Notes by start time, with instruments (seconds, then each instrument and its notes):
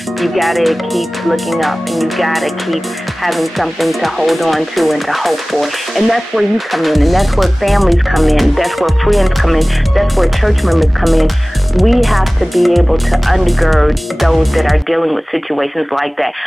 Already playing: analog synth pad F#3 A#3 D#5 F5, riser
0.07 synth stab A#3 F4 F#4 D#5, closed hi-hat
0.18 snare, closed hi-hat
0.31 digital synth lead F#4
0.42 digital synth lead F#4, open hi-hat
0.55 closed hi-hat
0.66 snare, closed hi-hat
0.79 digital synth lead A#4, cross-stick
0.90 synth stab A#3 F4 F#4 D#5, open hi-hat
1.04 closed hi-hat
1.15 snare, closed hi-hat
1.39 open hi-hat
1.52 digital synth lead C#5, cross-stick, closed hi-hat
1.63 digital synth lead C#5, snare, closed hi-hat
1.87 open hi-hat
2.00 synth stab A#3 F4 F#4 D#5, closed hi-hat
2.11 digital synth lead C#5, snare, closed hi-hat
2.25 digital synth lead C#5
2.35 open hi-hat
2.49 closed hi-hat
2.60 snare, closed hi-hat
2.73 cross-stick
2.84 synth stab A#3 F4 F#4 D#5, open hi-hat
2.97 closed hi-hat
3.08 kick, snare, closed hi-hat
3.32 snare, open hi-hat
3.46 closed hi-hat
3.56 kick, snare, closed hi-hat
3.81 snare, open hi-hat
3.94 synth stab A#3 F4 F#4 D#5, closed hi-hat
4.05 kick, snare, closed hi-hat
4.29 snare, open hi-hat
4.42 closed hi-hat
4.53 kick, snare, closed hi-hat
4.77 synth stab A#3 F4 F#4 D#5, snare, open hi-hat
4.91 closed hi-hat
5.01 kick, snare, closed hi-hat, noise sweep
5.15 snare
5.26 snare, open hi-hat
5.39 snare, closed hi-hat
5.50 kick, snare, closed hi-hat
5.63 snare
5.74 snare, open hi-hat
5.88 synth stab A#3 F4 F#4 D#5, snare, closed hi-hat
6.60 snare
6.71 snare
6.84 snare
6.95 wobble bass D#1, analog synth pad A#3 F4 F#4 D#5, kick, closed hi-hat, crash, impact
7.19 wobble bass D#1, open hi-hat
7.33 cross-stick, closed hi-hat
7.43 kick, clap, closed hi-hat
7.68 wobble bass F#1, open hi-hat
7.81 wobble bass D#1, closed hi-hat
7.92 wobble bass F#1, kick, closed hi-hat
8.05 digital synth lead F#4, cross-stick
8.16 wobble bass D#1, digital synth lead F#4, open hi-hat
8.30 closed hi-hat
8.40 kick, clap, closed hi-hat
8.54 digital synth lead A#4
8.64 open hi-hat
8.78 cross-stick, closed hi-hat
8.89 kick, closed hi-hat
9.02 wobble bass D#1
9.13 open hi-hat
9.26 digital synth lead C#5, cross-stick, closed hi-hat
9.37 wobble bass D#1, digital synth lead C#5, kick, clap, closed hi-hat
9.61 open hi-hat
9.75 closed hi-hat
9.85 wobble bass F#1, digital synth lead C#5, kick, closed hi-hat
9.99 digital synth lead C#5
10.10 wobble bass D#1, open hi-hat
10.23 cross-stick, closed hi-hat
10.34 kick, cross-stick, clap, closed hi-hat
10.47 wobble bass C#2, kick
10.58 open hi-hat
10.72 wobble bass D#2, closed hi-hat
10.82 wobble bass D#1, kick, closed hi-hat
11.06 wobble bass D#1, open hi-hat
11.20 cross-stick, closed hi-hat
11.30 kick, clap, closed hi-hat
11.55 wobble bass F#1, open hi-hat
11.68 wobble bass D#1, closed hi-hat
11.79 wobble bass F#1, kick, closed hi-hat
11.93 cross-stick
12.03 wobble bass D#1, open hi-hat
12.17 closed hi-hat
12.27 kick, clap, closed hi-hat
12.52 open hi-hat
12.65 cross-stick, closed hi-hat
12.76 kick, closed hi-hat
12.89 wobble bass D#1
13.00 open hi-hat
13.14 cross-stick, closed hi-hat
13.24 wobble bass D#1, kick, clap, closed hi-hat
13.48 open hi-hat
13.62 closed hi-hat
13.73 wobble bass D#1, kick, closed hi-hat
13.97 open hi-hat
14.10 cross-stick, closed hi-hat
14.21 wobble bass C#2, kick, cross-stick, clap, closed hi-hat
14.34 kick
14.45 open hi-hat
14.59 closed hi-hat
14.69 wobble bass D#1, analog synth pad A#4, kick, closed hi-hat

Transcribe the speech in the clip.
you got to keep looking up and you got to keep having something to hold on to and to hope for. And that's where you come in and that's where families come in. That's where friends come in. That's where church members come in. We have to be able to undergird those that are dealing with situations like that.